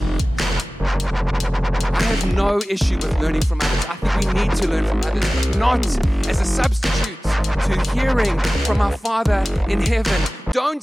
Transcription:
Already playing: wobble bass F1, impact
0.19 kick, closed hi-hat
0.40 wobble bass F1, snare, clap
0.60 closed hi-hat
0.80 wobble bass F#1
1.00 closed hi-hat
1.10 wobble bass F1
1.30 wobble bass F1
1.40 closed hi-hat
1.81 closed hi-hat
2.01 snare, clap
2.11 wobble bass D#1
2.21 closed hi-hat
2.31 kick
2.61 closed hi-hat
2.81 wobble bass F1, kick
3.01 closed hi-hat
3.11 kick
3.42 kick, closed hi-hat
3.62 wobble bass F1, snare, clap
3.82 closed hi-hat
4.02 wobble bass F#1
4.22 closed hi-hat
4.32 wobble bass F1
4.52 wobble bass F1
4.62 closed hi-hat
4.72 wobble bass G#1
5.03 closed hi-hat
5.23 snare, clap
5.33 wobble bass C2
5.43 closed hi-hat
5.53 kick, closed hi-hat
5.83 closed hi-hat
6.03 wobble bass F#1, kick
6.24 closed hi-hat
6.34 kick
6.64 kick, closed hi-hat
6.84 wobble bass F#1, snare, clap
7.04 closed hi-hat
7.24 wobble bass G#1
7.44 closed hi-hat
7.55 wobble bass F#1
7.75 wobble bass F#1
7.85 closed hi-hat
8.25 closed hi-hat
8.45 snare, clap
8.55 wobble bass C#2
8.65 closed hi-hat
8.75 kick
9.05 closed hi-hat
9.26 wobble bass F#1, kick
9.46 closed hi-hat
9.56 kick
9.86 kick, closed hi-hat
10.06 wobble bass F#1, snare, clap
10.26 closed hi-hat
10.46 wobble bass G#1

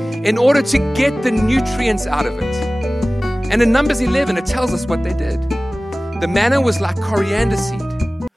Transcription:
Already playing: upright bass A2, grand piano E3 E4 E5, tenor saxophone C4
0.12 high bongo, high conga, claves, maracas
0.32 grand piano G3 G4 A4, high bongo, high conga
0.54 tenor saxophone G4, high bongo, high conga, maracas
0.74 upright bass D2, grand piano D3 D4 D5, tenor saxophone A4, high conga, low conga, claves, maracas
0.94 grand piano D3 D4 D5, high bongo, high conga, maracas
1.16 grand piano F#3 F#4 A4, tenor saxophone G4, high bongo, high conga
1.36 upright bass G1, tenor saxophone F#4, high bongo, low bongo, high conga, claves, maracas
1.56 grand piano F#3 F#4 F#5, tenor saxophone E4, high bongo, high conga, maracas
1.78 grand piano F#3 F#4 F#5, high bongo, high conga, maracas
1.99 grand piano B3 B4 D5, high bongo, high conga
2.19 tenor saxophone A4, high bongo, high conga, claves, maracas
2.41 upright bass D2, grand piano F#3 F#4 F#5, tenor saxophone B4, maracas
2.62 high bongo, high conga, maracas
2.81 grand piano B3 B4 D5, tenor saxophone A4, high bongo, high conga, claves, maracas
3.02 upright bass G1, tenor saxophone G4, high bongo, low bongo, high conga, maracas
3.22 grand piano F#3 F#4 F#5, tenor saxophone F#4, high bongo, maracas
3.43 high bongo, high conga, claves, maracas
3.65 grand piano B3 B4 D5, high bongo, high conga, maracas
3.85 tenor saxophone G4, high bongo, high conga, maracas
4.05 upright bass D2, grand piano F#3 F#4 F#5, tenor saxophone F#4, high conga, low conga, claves, maracas
4.26 grand piano F#3 F#4 F#5, high bongo, high conga, low conga, maracas
4.47 upright bass D2, grand piano B3 B4 D5, high bongo, high conga, maracas
4.68 upright bass C2, high bongo, high conga, claves, maracas
4.88 grand piano E3 E4 E5, low bongo, high conga, maracas
5.09 grand piano E3 E4 E5, high bongo, high conga, maracas
5.30 high conga, maracas
5.50 grand piano G3 G4 G5, tenor saxophone A4, high bongo, high conga, claves, maracas
5.72 upright bass E2, tenor saxophone G4, high bongo, high conga, maracas
5.92 grand piano E4 E5 E6, high bongo, high conga, maracas
6.13 grand piano G3 G4 G5, high bongo, high conga, claves
6.34 upright bass F#2, high bongo, low bongo, high conga, maracas
6.54 grand piano E3 E4 E5, high bongo, high conga, maracas
6.75 high bongo, high conga, claves, maracas
6.96 grand piano A3 A4 A5, high conga, maracas
7.16 grand piano E4 E5 E6, tenor saxophone G#4, high bongo, high conga, maracas
7.37 upright bass B1, grand piano G3 G4 G5, tenor saxophone G4, high bongo, low conga, claves, maracas
7.58 high bongo, high conga, maracas
7.79 grand piano D#4 D#5 D#6, high bongo, high conga, maracas
8.00 upright bass E2, high bongo, low bongo, high conga, claves, maracas
8.20 grand piano B3 B4 B5, high bongo, high conga, maracas

